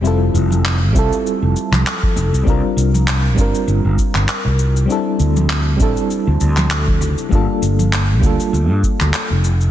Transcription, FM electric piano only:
X:1
M:4/4
L:1/8
Q:"Swing 16ths" 1/4=99
K:Gdor
V:1 name="FM electric piano"
[G,CEFA]3 [G,CEFA]4- [G,CEFA] | [G,CDFB]3 [G,CDFB]4- [G,CDFB] | [G,CDEA]3 [G,CDEA]4- [G,CDEA] | [G,B,DFA]3 [G,B,DFA]4 z |]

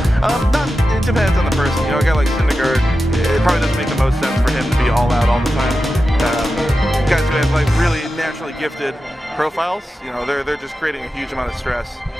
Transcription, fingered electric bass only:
X:1
M:4/4
L:1/16
Q:"Swing 16ths" 1/4=122
K:Am
V:1 name="Fingered electric bass" clef=bass
A,,, z4 z A,,, E,,,8 z | z6 A,,, E,,,4 A,,,3 z2 | C,, z4 z C,, G,,,8 z | z6 C,, G,,,4 z C,,2 A,,,2 |
z16 |]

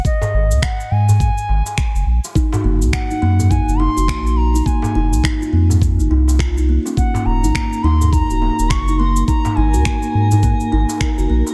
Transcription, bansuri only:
X:1
M:4/4
L:1/8
Q:"Swing 16ths" 1/4=104
K:Abmix
V:1 name="Bansuri"
e2 g a4 z | z2 g2 a c'2 b | a2 z6 | g b2 c' b2 d' c' |
b a6 z |]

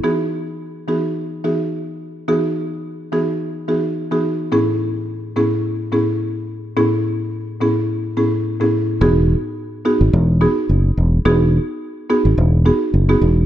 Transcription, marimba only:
X:1
M:4/4
L:1/16
Q:"Swing 16ths" 1/4=107
K:E
V:1 name="Marimba"
[E,B,DFG]4 z2 [E,B,DFG] z3 [E,B,DFG] z4 z | [E,B,DFG]4 z2 [E,B,DFG] z3 [E,B,DFG] z2 [E,B,DFG] z2 | [A,,B,CEG]4 z2 [A,,B,CEG] z3 [A,,B,CEG] z4 z | [A,,B,CEG]4 z2 [A,,B,CEG] z3 [A,,B,CEG] z2 [A,,B,CEG] z2 |
[B,DFG]4 z2 [B,DFG] z3 [B,DFG] z4 z | [B,DFG]4 z2 [B,DFG] z3 [B,DFG] z2 [B,DFG] z2 |]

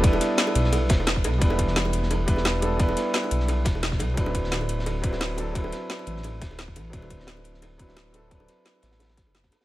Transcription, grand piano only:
X:1
M:4/4
L:1/8
Q:"Swing 16ths" 1/4=174
K:Dmix
V:1 name="Grand piano"
[G,B,DEB]4- [G,B,DEB] z3 | [G,B,DEB]4- [G,B,DEB] [G,B,DEB]2 [G,B,DEA] | [G,B,DEB]4- [G,B,DEB] z3 | [F,CDEB]4- [F,CDEB] [F,CDEB]2 [F,CDEA] |
[F,CDEB]4- [F,CDEB] z3 | [F,CDEB]4- [F,CDEB] [F,CDEB]2 [F,CDEA] | [F,CDEB]4- [F,CDEB] z3 |]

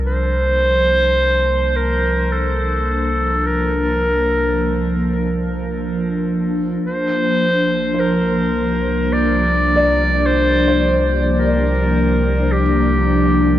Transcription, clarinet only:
X:1
M:3/4
L:1/16
Q:1/4=53
K:Bb
V:1 name="Clarinet"
c6 B2 A4 | B6 z6 | c4 B4 d4 | c3 z B4 G4 |]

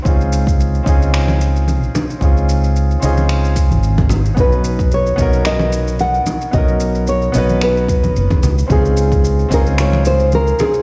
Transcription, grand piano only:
X:1
M:4/4
L:1/8
Q:"Swing 16ths" 1/4=111
K:C#dor
V:1 name="Grand piano"
[^B,CD^EG]3 [B,CDEG]4- [B,CDEG] | [^B,CD^EG]3 [B,CDEG]4- [B,CDEG] | [B,CDFB]3 [B,CDFA]4- [B,CDFA] | [B,CDFA]3 [B,CDFB]4 z |
[^B,CD^EG]3 [B,CDEG]4- [B,CDEG] |]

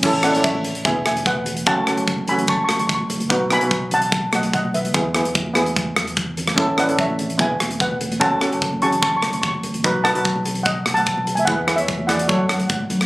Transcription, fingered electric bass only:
X:1
M:4/4
L:1/16
Q:1/4=147
K:F#m
V:1 name="Fingered electric bass" clef=bass
A,,,3 A,,,4- A,,, E,,,2 E,,,6 | F,,,3 F,,,6- F,,, F,,,6 | B,,,3 B,,,6- B,,, B,,,6 | E,,3 E,,6- E,, E,,6 |
A,,,3 A,,,4- A,,, E,,,2 E,,,6 | F,,,3 F,,,6- F,,, F,,,6 | B,,,3 B,,,6- B,,, B,,,6 | E,,3 E,,4- E,, F,,2 F,,2 G,,2 F,,2 |]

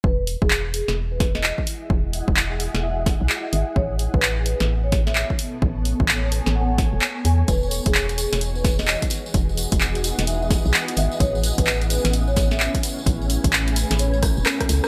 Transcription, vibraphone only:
X:1
M:4/4
L:1/16
Q:"Swing 16ths" 1/4=129
K:E
V:1 name="Vibraphone"
B z2 G z2 G z2 B z d z4 | z8 e z4 z e z | c z2 B z2 B z2 c z e z4 | z8 f z4 z g z |
B z2 G z2 G z2 B z d z4 | z8 e z4 z e z | c z2 B z2 B z2 c z e z4 | z8 c z4 z A z |]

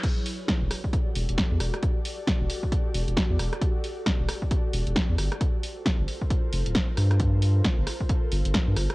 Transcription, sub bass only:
X:1
M:4/4
L:1/16
Q:"Swing 16ths" 1/4=134
K:Glyd
V:1 name="Sub bass" clef=bass
z4 z E,,, z4 E,,, E,,, z E,, E,,, z | z4 z E,,, z4 E,,, E,,, z E,, E,,, z | z4 z E,,, z4 E,,, E,,, z E,, G,,, z | z4 z G,,, z4 =F,,, D,,, z2 G,,2- |
G,,4 z G,,, z4 G,,, G,,, z G,, G,,, z |]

